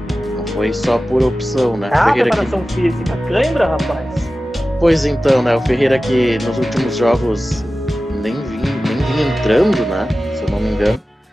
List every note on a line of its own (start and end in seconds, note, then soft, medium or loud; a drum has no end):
0.07 1.17 G#1 medium
0.07 0.45 G#2 medium
0.07 3.02 F#3 medium
0.07 0.46 F#3 medium
0.07 3.02 B3 soft
0.07 0.47 B3 medium
0.07 0.47 D#4 medium
0.07 3.03 D#4 soft
0.07 0.49 G#4 loud
0.07 kick medium
0.07 closed hi-hat medium
0.12 3.04 G#4 medium
0.46 1.19 G#2 medium
0.46 1.21 F#3 medium
0.46 1.22 B3 medium
0.46 1.23 D#4 medium
0.46 0.86 A#4 loud
0.46 closed hi-hat medium
0.83 1.24 B4 loud
0.83 snare loud
0.83 closed hi-hat medium
1.20 1.80 A#1 medium
1.20 1.93 G#2 medium
1.20 1.95 F#3 medium
1.20 1.96 B3 medium
1.20 1.97 D#4 medium
1.20 2.33 G#4 loud
1.20 kick loud
1.20 closed hi-hat medium
1.58 closed hi-hat medium
1.95 2.25 B1 medium
1.95 2.30 G#2 soft
1.95 2.32 F#3 medium
1.95 2.32 B3 medium
1.95 2.34 D#4 medium
1.95 kick medium
1.95 closed hi-hat medium
2.32 2.62 C#2 medium
2.32 2.67 G#2 medium
2.32 2.69 F#3 medium
2.32 2.70 B3 medium
2.32 2.71 D#4 medium
2.32 snare loud
2.32 closed hi-hat loud
2.69 2.99 A#1 medium
2.69 3.06 G#2 medium
2.69 3.06 F#3 medium
2.69 3.07 B3 medium
2.69 3.07 D#4 medium
2.69 closed hi-hat medium
3.04 3.53 B1 medium
3.04 3.42 B2 medium
3.04 5.61 F#3 medium
3.04 3.43 F#3 medium
3.04 5.62 B3 medium
3.04 5.63 D#4 medium
3.04 kick medium
3.04 closed hi-hat medium
3.08 3.45 D#4 medium
3.08 3.46 B4 loud
3.08 5.63 A#5 medium
3.43 4.15 B2 medium
3.43 4.16 F#3 medium
3.43 4.19 A#3 medium
3.43 4.18 D#4 medium
3.43 3.84 C#5 loud
3.43 closed hi-hat medium
3.64 4.07 C#2 medium
3.79 4.11 D#5 medium
3.79 snare medium
3.79 closed hi-hat medium
4.12 4.20 C#5 medium
4.16 4.47 D#2 medium
4.16 4.90 B2 medium
4.16 4.91 F#3 medium
4.16 4.93 D#4 medium
4.16 4.57 B4 loud
4.16 kick loud
4.16 closed hi-hat medium
4.54 4.85 F#1 loud
4.54 4.93 C#5 loud
4.54 closed hi-hat medium
4.91 5.22 G#1 medium
4.91 5.29 B2 medium
4.91 5.28 F#3 medium
4.91 5.28 A#3 medium
4.91 5.29 D#4 medium
4.91 5.28 D#5 loud
4.91 kick medium
4.91 closed hi-hat medium
5.28 5.59 A#1 medium
5.28 5.66 F#3 medium
5.28 5.67 A#3 medium
5.28 5.67 D#4 medium
5.28 5.69 F#5 loud
5.28 snare medium
5.28 closed hi-hat loud
5.64 5.96 A1 medium
5.64 6.02 A2 medium
5.64 8.58 E3 medium
5.64 6.03 G#3 medium
5.64 8.59 A3 medium
5.64 8.60 C#4 medium
5.64 6.04 C#4 medium
5.64 6.04 E5 loud
5.64 kick loud
5.64 closed hi-hat medium
5.69 6.04 E4 medium
5.69 8.61 G#5 medium
6.03 7.11 A1 medium
6.03 6.39 A2 medium
6.03 6.40 G#3 medium
6.03 6.41 C#4 medium
6.03 6.42 E4 medium
6.03 6.38 B4 loud
6.03 closed hi-hat medium
6.40 7.12 A2 medium
6.40 7.15 G#3 medium
6.40 7.15 C#4 medium
6.40 7.15 E4 medium
6.40 6.76 C#5 loud
6.40 closed hi-hat medium
6.61 snare soft
6.76 7.18 G#4 medium
6.76 snare loud
6.76 closed hi-hat medium
7.14 7.44 B1 medium
7.14 7.87 A2 medium
7.14 7.89 C#4 medium
7.14 7.90 E4 medium
7.14 7.52 A4 medium
7.14 kick medium
7.14 closed hi-hat medium
7.51 7.82 C#2 medium
7.51 8.60 G#4 loud
7.51 kick medium
7.51 closed hi-hat medium
7.88 8.24 A2 medium
7.88 8.26 G#3 medium
7.88 8.27 C#4 medium
7.88 8.27 E4 medium
7.88 kick loud
7.88 closed hi-hat medium
8.10 8.23 D#2 medium
8.26 8.61 A2 medium
8.26 8.62 G#3 medium
8.26 8.63 C#4 medium
8.26 8.64 E4 medium
8.26 muted upright bass stroke soft
8.46 8.64 E2 medium
8.62 9.00 A2 medium
8.62 8.93 A2 medium
8.62 9.00 G#3 medium
8.62 9.01 C#4 medium
8.62 9.01 E4 medium
8.62 snare medium
8.84 snare medium
8.97 9.46 B1 loud
8.97 9.57 B2 medium
8.97 9.58 F#3 medium
8.97 10.96 B3 medium
8.97 10.96 D#4 medium
8.97 10.96 F#4 medium
8.97 10.96 A#5 medium
8.97 kick loud
8.97 crash loud
9.01 9.58 A#3 medium
9.01 9.55 D#4 medium
9.01 9.35 A#4 loud
9.01 10.96 D#5 medium
9.37 9.67 D#5 loud
9.37 ride medium
9.57 10.01 C#2 medium
9.57 10.84 F#3 soft
9.57 10.85 D#4 soft
9.69 9.78 E5 medium
9.69 ride medium
9.74 10.14 D#5 loud
9.74 snare loud
10.10 10.41 D#2 loud
10.10 10.49 C#5 loud
10.10 kick loud
10.10 ride medium
10.48 10.78 F#1 medium
10.48 10.96 B4 loud
10.48 kick medium
10.48 ride medium
10.85 10.96 A#1 medium
10.85 10.96 F#3 medium
10.85 10.96 D#4 medium
10.85 ride medium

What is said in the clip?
Não foi só por opção, né? Ah, Ferreira preparação que... física, cãibra, rapaz. Pois então, né? O Ferreira que nos últimos jogos nem vinha, nem vinha entrando, né? Se eu não me engano.